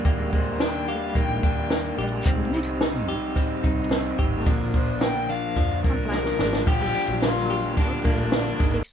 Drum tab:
CC |----------------|----------------|----------------|x---------------|
RD |----------------|----------------|----------------|--x-x-x-x-x-x-x-|
HH |x-x-x-x-x-x-x-x-|x-x-x-x-x-x-x-x-|x-x-x-x-x-x-----|----------------|
SD |----o-------o---|----o-------o---|----o-------oooo|----o-------o---|
BD |o-o-----o-o-----|o-------o-o---o-|o-o-----o-o-----|o-------o-o---o-|